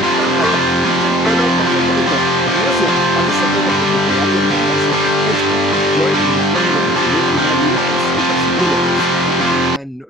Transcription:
\new Staff \with { instrumentName = "Overdriven electric guitar" } { \clef bass \time 4/4 \key f \mixolydian \tempo 4 = 74 <f, c f>8 <f, c f>8 <f, c f>8 <f, c f>8 <f, c f>8 <f, c f>8 <f, c f>8 <f, c f>8 | <g, d g>8 <g, d g>8 <g, d g>8 <g, d g>8 <g, d g>8 <g, d g>8 <g, d g>8 <g, d g>8 | <f, c f>8 <f, c f>8 <f, c f>8 <f, c f>8 <f, c f>8 <f, c f>8 <f, c f>8 <f, c f>8 | }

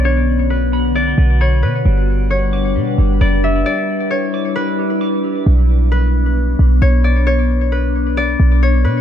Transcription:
<<
  \new Staff \with { instrumentName = "Harp" } { \time 4/4 \key b \minor \tempo 4 = 133 cis''4 b'4 d''4 cis''8 b'8 | r4 cis''4 r4 d''8 e''8 | d''4 cis''4 b'4 r4 | r4 b'4 r4 cis''8 d''8 |
cis''4 b'4 d''4 cis''8 b'8 | }
  \new Staff \with { instrumentName = "Clean electric guitar" } { \time 4/4 \key b \minor <cis' d' b' b''>4. b''8 b8 b'8 b''8 b'8 | g4. d'''8 g8 g'8 b''8 g'8 | g4. d'''8 g8 g'8 d'''8 g'8 | r1 |
r1 | }
  \new Staff \with { instrumentName = "Ambient pad" } { \time 4/4 \key b \minor << { <d fis'>1 | <g d' b'>1~ | <g d' b'>1 | <b d'>1~ |
<b d'>1 | } \\ { b1 | fis''1 | e'1 | r1 |
r1 | } >> }
  \new Staff \with { instrumentName = "808-style bass" } { \clef bass \time 4/4 \key b \minor b,,2~ b,,8 b,,4 b,8 | g,,2 b,8 g,,8 fis,,4 | r1 | b,,2~ b,,8 b,,8 b,,4~ |
b,,2~ b,,8 b,,4 b,8 | }
>>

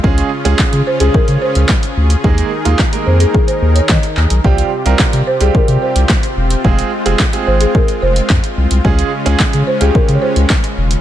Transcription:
<<
  \new Staff \with { instrumentName = "Marimba" } { \time 4/4 \key des \lydian \tempo 4 = 109 r4. c''16 aes'16 bes'8 c''4 r8 | r4. c''16 aes'16 aes'16 c''8 des''16 r4 | r4. c''16 aes'16 bes'8 c''4 r8 | r4. c''16 aes'16 bes'8 c''4 r8 |
r4. c''16 aes'16 bes'16. des''32 c''4 r8 | }
  \new Staff \with { instrumentName = "Grand piano" } { \time 4/4 \key des \lydian <aes des' f' aes'>8 r16 <aes des' f' aes'>8 r8 <aes des' f' aes'>4~ <aes des' f' aes'>16 r4 | <aes bes ees' aes'>8 r16 <aes bes ees' f'>16 r16 <aes bes ees' bes'>4~ <aes bes ees' bes'>16 r4. | <g c' f' g'>8 r16 <g c' f' bes'>8 r8 <g c' f' g'>4~ <g c' f' g'>16 r4 | <aes c' f' aes'>8 r16 <aes c' f' aes'>16 r16 <aes c' f' aes'>4~ <aes c' f' aes'>16 r4. |
<aes des' f' aes'>8 r16 <aes des' f' aes'>8 r8 <aes des' f' g'>4~ <aes des' f' g'>16 r4 | }
  \new Staff \with { instrumentName = "Supersaw synth" } { \time 4/4 \key des \lydian << { <des des' aes'>1 | <ees ees' bes'>1 | <c c' g'>1 | aes1 |
<des aes des'>1 | } \\ { f'1 | r1 | f'1~ | f'1~ |
f'1 | } >> }
  \new Staff \with { instrumentName = "Sub bass" } { \clef bass \time 4/4 \key des \lydian des,8 r16 des,16 des16 des16 r16 des,16 des16 des16 r16 des,16 r8 d,8 | ees,8 r16 ees,16 r8 f,8 r8 ees,8 ees16 r16 ees,16 b,,16 | c,8 r16 c,16 c16 c16 r16 c,16 c16 c16 r16 c,16 r8 e,,8 | f,,8 r16 f,,16 r8 aes,,8 r8 f,,8 f,16 r16 c,16 c,16 |
des,8 r16 des,16 des16 des16 r16 des,16 des16 des16 r16 des,16 r8 e,,8 | }
  \new DrumStaff \with { instrumentName = "Drums" } \drummode { \time 4/4 bd16 hh8 hh16 <hc bd sn>16 hh8 hh16 bd16 hh8 hh16 <hc bd sn>16 hh8 hh16 | bd16 hh8 hh16 <hc bd sn>16 hh8 hh16 bd16 hh8 hh16 <hc bd sn>16 hh16 hc16 hh16 | bd16 hh8 hh16 <hc bd sn>16 hh8 hh16 bd16 hh8 hh16 <hc bd sn>16 hh8 hh16 | bd16 hh8 hh16 <hc bd sn>16 hh8 hh16 bd16 hh8 hh16 <hc bd sn>16 hh8 hh16 |
bd16 hh8 hh16 <hc bd sn>16 hh8 hh16 bd16 hh8 hh16 <hc bd sn>16 hh8 hh16 | }
>>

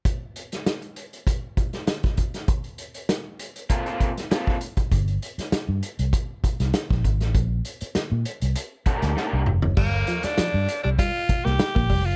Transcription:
<<
  \new Staff \with { instrumentName = "Overdriven electric guitar" } { \time 4/4 \key g \minor \tempo 4 = 99 r1 | r2 <bes c' f' a'>16 <bes c' f' a'>16 r8 <bes c' f' a'>16 r8. | r1 | r2 r8 <bes d' g' bes'>16 r16 <bes d' g' bes'>16 r8. |
r1 | }
  \new Staff \with { instrumentName = "Tenor saxophone" } { \time 4/4 \key g \minor r1 | r1 | r1 | r1 |
bes8. d'4 d'16 f'8. g'4 f'16 | }
  \new Staff \with { instrumentName = "Clean electric guitar" } { \clef bass \time 4/4 \key g \minor r1 | r1 | r1 | r1 |
g16 r16 f16 r16 f16 r8 g16 g16 r8 bes16 r16 bes16 g16 r16 | }
  \new Staff \with { instrumentName = "Fingered electric bass" } { \clef bass \time 4/4 \key g \minor r1 | r1 | g,,8 r8. g,16 r16 c,16 r8. c,16 r16 bes,,16 aes,,16 a,,16 | bes,,8 r8. bes,16 r16 c,16 r8. d,16 r16 c,16 f,,16 fis,,16 |
g,,8 r8. g,16 r16 c,16 r8. c,16 r16 bes,,16 f,,16 fis,,16 | }
  \new DrumStaff \with { instrumentName = "Drums" } \drummode { \time 4/4 <hh bd>8 hh16 <hh sn>16 <hh sn>16 hh16 hh16 hh16 <hh bd>8 <hh bd>16 <hh sn>16 <hh sn>16 <hh bd sn>16 <hh bd>16 <hh sn>16 | <hh bd>16 hh16 hh16 hh16 <hh sn>8 hh16 hh16 <hh bd>16 hh16 <hh bd>16 <hh sn>16 <hh sn>16 <bd sn>16 hh16 <hh bd>16 | <hh bd>16 hh16 hh16 <hh sn>16 <hh sn>8 hh16 hh16 <hh bd>8 <hh bd>16 <hh sn>16 <hh sn>16 <bd sn>16 <hh bd>16 <hh sn>16 | <hh bd>8 hh16 hh16 <hh sn>8 hh16 hh16 hh8 <hh bd>16 <hh sn>16 sn8 toml16 tomfh16 |
<cymc bd>8 hh16 <hh sn>16 <hh sn>8 hh8 <hh bd>8 <hh bd>16 sn16 <hh sn>16 <bd sn>16 <hho bd>8 | }
>>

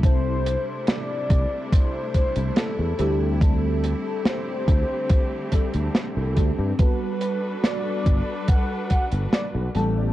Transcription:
<<
  \new Staff \with { instrumentName = "Soft synth lead" } { \time 4/4 \key c \lydian \tempo 4 = 71 c''4 d''4 c''8 c''8 a'8 g'8 | a'4 c''2 r4 | b'4 d''4 fis''8 fis''8 d''8 r8 | }
  \new Staff \with { instrumentName = "String section" } { \time 4/4 \key c \lydian <c g a d' e'>1 | <d c' g'>1 | <g d' fis' a' b'>2.~ <g d' fis' a' b'>8 <a g'>8 | }
  \new Staff \with { instrumentName = "FM electric piano" } { \time 4/4 \key c \lydian <g c' e' a'>2.~ <g c' e' a'>8 <g c' e' a'>8 | <g c' d' a'>2~ <g c' d' a'>8 <g c' d' a'>4 <g c' d' a'>8 | <g b fis' a'>2.~ <g b fis' a'>8 <g b c' a'>8 | }
  \new Staff \with { instrumentName = "Fretless electric bass" } { \clef bass \time 4/4 \key c \lydian c,8 r4 c,16 r4 c,16 r16 e,16 d,8~ | d,8 r4 d,16 r4 d,16 r16 c,16 d,16 g,16 | r4. g,,16 r4 g,,16 r16 b,,16 a,,8 | }
  \new DrumStaff \with { instrumentName = "Drums" } \drummode { \time 4/4 <hh bd>8 hh8 <hh sn>8 <hh bd>8 <hh bd>8 <hh bd>16 hh16 <hh sn>8 hh8 | <hh bd>8 hh8 <hh sn>8 <hh bd>8 <hh bd>8 <hh bd>16 hh16 <hh sn>8 <hh bd>8 | <hh bd>8 hh8 <hh sn>8 <hh bd>8 <hh bd>8 <hh bd>16 hh16 <hh sn>8 hh8 | }
>>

